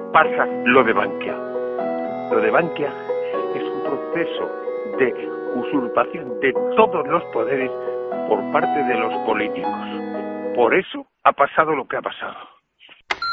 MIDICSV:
0, 0, Header, 1, 3, 480
1, 0, Start_track
1, 0, Tempo, 537634
1, 207, Time_signature, 3, 2, 24, 8
1, 685, Tempo, 515464
1, 4045, Tempo, 540541
1, 6445, Tempo, 515464
1, 9878, End_track
2, 0, Start_track
2, 0, Title_t, "Grand piano"
2, 0, Program_c, 0, 0
2, 0, Control_c, 0, 64, 127
2, 0, Note_on_c, 0, 42, 76
2, 0, Note_on_c, 0, 58, 59
2, 0, Note_on_c, 0, 70, 62
2, 0, Note_on_c, 0, 73, 64
2, 0, Note_on_c, 0, 80, 63
2, 116, Note_off_c, 0, 70, 0
2, 172, Note_off_c, 0, 42, 0
2, 209, Note_off_c, 0, 73, 0
2, 209, Note_on_c, 0, 71, 83
2, 214, Note_on_c, 0, 40, 66
2, 225, Control_c, 0, 64, 0
2, 226, Note_off_c, 0, 80, 0
2, 228, Note_off_c, 0, 58, 0
2, 396, Control_c, 0, 64, 127
2, 453, Note_on_c, 0, 47, 47
2, 652, Note_off_c, 0, 71, 0
2, 686, Note_on_c, 0, 73, 79
2, 694, Note_on_c, 0, 68, 53
2, 834, Note_off_c, 0, 47, 0
2, 935, Note_on_c, 0, 71, 54
2, 1076, Note_off_c, 0, 68, 0
2, 1134, Note_off_c, 0, 73, 0
2, 1165, Note_on_c, 0, 75, 97
2, 1173, Note_on_c, 0, 68, 61
2, 1314, Note_off_c, 0, 71, 0
2, 1407, Note_on_c, 0, 71, 63
2, 1553, Note_off_c, 0, 68, 0
2, 1612, Note_off_c, 0, 75, 0
2, 1613, Note_off_c, 0, 40, 0
2, 1632, Note_on_c, 0, 76, 105
2, 1645, Note_on_c, 0, 40, 76
2, 1665, Control_c, 0, 64, 0
2, 1791, Note_off_c, 0, 71, 0
2, 1792, Control_c, 0, 64, 127
2, 1892, Note_on_c, 0, 47, 60
2, 2082, Note_off_c, 0, 76, 0
2, 2120, Note_on_c, 0, 71, 87
2, 2136, Note_on_c, 0, 68, 64
2, 2269, Note_off_c, 0, 47, 0
2, 2354, Note_off_c, 0, 71, 0
2, 2368, Note_on_c, 0, 71, 66
2, 2509, Note_off_c, 0, 68, 0
2, 2605, Note_on_c, 0, 68, 69
2, 2744, Note_off_c, 0, 71, 0
2, 2845, Note_on_c, 0, 71, 77
2, 2982, Note_off_c, 0, 68, 0
2, 3036, Note_off_c, 0, 40, 0
2, 3076, Note_on_c, 0, 73, 107
2, 3078, Note_off_c, 0, 71, 0
2, 3080, Note_on_c, 0, 39, 77
2, 3091, Control_c, 0, 64, 0
2, 3214, Control_c, 0, 64, 127
2, 3317, Note_on_c, 0, 51, 59
2, 3521, Note_off_c, 0, 73, 0
2, 3555, Note_on_c, 0, 75, 102
2, 3560, Note_on_c, 0, 66, 60
2, 3702, Note_off_c, 0, 51, 0
2, 3808, Note_on_c, 0, 71, 57
2, 3948, Note_off_c, 0, 66, 0
2, 4011, Note_off_c, 0, 75, 0
2, 4039, Note_on_c, 0, 73, 83
2, 4050, Note_on_c, 0, 66, 53
2, 4192, Note_off_c, 0, 71, 0
2, 4297, Note_on_c, 0, 71, 54
2, 4432, Note_off_c, 0, 66, 0
2, 4490, Note_off_c, 0, 73, 0
2, 4495, Note_off_c, 0, 39, 0
2, 4538, Note_on_c, 0, 73, 81
2, 4541, Note_on_c, 0, 39, 57
2, 4544, Control_c, 0, 64, 0
2, 4680, Note_off_c, 0, 71, 0
2, 4692, Control_c, 0, 64, 127
2, 4782, Note_on_c, 0, 51, 41
2, 4983, Note_off_c, 0, 73, 0
2, 5013, Note_on_c, 0, 71, 51
2, 5023, Note_on_c, 0, 66, 47
2, 5162, Note_off_c, 0, 51, 0
2, 5257, Note_off_c, 0, 71, 0
2, 5270, Note_on_c, 0, 71, 45
2, 5403, Note_off_c, 0, 66, 0
2, 5515, Note_on_c, 0, 66, 42
2, 5647, Note_off_c, 0, 71, 0
2, 5747, Note_on_c, 0, 71, 43
2, 5889, Note_off_c, 0, 66, 0
2, 5946, Note_off_c, 0, 39, 0
2, 5965, Note_off_c, 0, 71, 0
2, 5978, Note_on_c, 0, 71, 79
2, 5986, Note_on_c, 0, 40, 60
2, 5991, Control_c, 0, 64, 0
2, 6130, Control_c, 0, 64, 127
2, 6221, Note_on_c, 0, 47, 47
2, 6414, Note_off_c, 0, 71, 0
2, 6455, Note_on_c, 0, 73, 77
2, 6460, Note_on_c, 0, 68, 48
2, 6595, Note_off_c, 0, 47, 0
2, 6696, Note_on_c, 0, 71, 54
2, 6837, Note_off_c, 0, 68, 0
2, 6897, Note_off_c, 0, 73, 0
2, 6934, Note_on_c, 0, 75, 79
2, 6936, Note_on_c, 0, 68, 53
2, 7075, Note_off_c, 0, 71, 0
2, 7175, Note_on_c, 0, 71, 57
2, 7315, Note_off_c, 0, 68, 0
2, 7374, Note_off_c, 0, 40, 0
2, 7376, Note_off_c, 0, 75, 0
2, 7411, Note_on_c, 0, 76, 89
2, 7412, Note_on_c, 0, 40, 64
2, 7422, Control_c, 0, 64, 0
2, 7552, Note_off_c, 0, 71, 0
2, 7564, Control_c, 0, 64, 127
2, 7653, Note_on_c, 0, 47, 54
2, 7847, Note_off_c, 0, 76, 0
2, 7879, Note_on_c, 0, 78, 96
2, 7886, Note_on_c, 0, 68, 58
2, 8024, Note_off_c, 0, 47, 0
2, 8125, Note_on_c, 0, 71, 60
2, 8257, Note_off_c, 0, 68, 0
2, 8315, Note_off_c, 0, 78, 0
2, 8349, Note_on_c, 0, 80, 94
2, 8365, Note_on_c, 0, 68, 62
2, 8496, Note_off_c, 0, 71, 0
2, 8599, Note_on_c, 0, 71, 63
2, 8737, Note_off_c, 0, 68, 0
2, 8789, Note_off_c, 0, 40, 0
2, 8791, Note_off_c, 0, 80, 0
2, 8825, Note_on_c, 0, 80, 102
2, 8831, Note_off_c, 0, 71, 0
2, 8841, Note_on_c, 0, 44, 68
2, 8842, Control_c, 0, 64, 0
2, 8977, Control_c, 0, 64, 127
2, 9080, Note_on_c, 0, 51, 52
2, 9273, Note_off_c, 0, 80, 0
2, 9297, Note_on_c, 0, 75, 89
2, 9325, Note_on_c, 0, 68, 54
2, 9461, Note_off_c, 0, 51, 0
2, 9574, Note_on_c, 0, 71, 51
2, 9710, Note_off_c, 0, 68, 0
2, 9761, Note_off_c, 0, 75, 0
2, 9797, Note_on_c, 0, 73, 77
2, 9824, Note_on_c, 0, 68, 50
2, 9878, Note_off_c, 0, 44, 0
2, 9878, Note_off_c, 0, 68, 0
2, 9878, Note_off_c, 0, 71, 0
2, 9878, Note_off_c, 0, 73, 0
2, 9878, End_track
3, 0, Start_track
3, 0, Title_t, "Cello"
3, 0, Program_c, 1, 42
3, 209, Note_on_c, 1, 64, 75
3, 1167, Note_on_c, 1, 66, 76
3, 1181, Note_off_c, 1, 64, 0
3, 1643, Note_on_c, 1, 64, 82
3, 1656, Note_off_c, 1, 66, 0
3, 1875, Note_on_c, 1, 68, 91
3, 1889, Note_off_c, 1, 64, 0
3, 2593, Note_off_c, 1, 68, 0
3, 2612, Note_on_c, 1, 68, 99
3, 3071, Note_off_c, 1, 68, 0
3, 3082, Note_on_c, 1, 66, 92
3, 3567, Note_on_c, 1, 63, 78
3, 3581, Note_off_c, 1, 66, 0
3, 3811, Note_on_c, 1, 64, 66
3, 3825, Note_off_c, 1, 63, 0
3, 4051, Note_off_c, 1, 64, 0
3, 4059, Note_on_c, 1, 66, 69
3, 4286, Note_off_c, 1, 66, 0
3, 4299, Note_on_c, 1, 68, 65
3, 4538, Note_on_c, 1, 66, 65
3, 4552, Note_off_c, 1, 68, 0
3, 5740, Note_off_c, 1, 66, 0
3, 6463, Note_on_c, 1, 68, 70
3, 6947, Note_on_c, 1, 66, 69
3, 6961, Note_off_c, 1, 68, 0
3, 7423, Note_on_c, 1, 64, 80
3, 7437, Note_off_c, 1, 66, 0
3, 8349, Note_on_c, 1, 61, 81
3, 8363, Note_off_c, 1, 64, 0
3, 8814, Note_on_c, 1, 59, 71
3, 8828, Note_off_c, 1, 61, 0
3, 9796, Note_off_c, 1, 59, 0
3, 9803, Note_on_c, 1, 63, 65
3, 9878, Note_off_c, 1, 63, 0
3, 9878, End_track
0, 0, End_of_file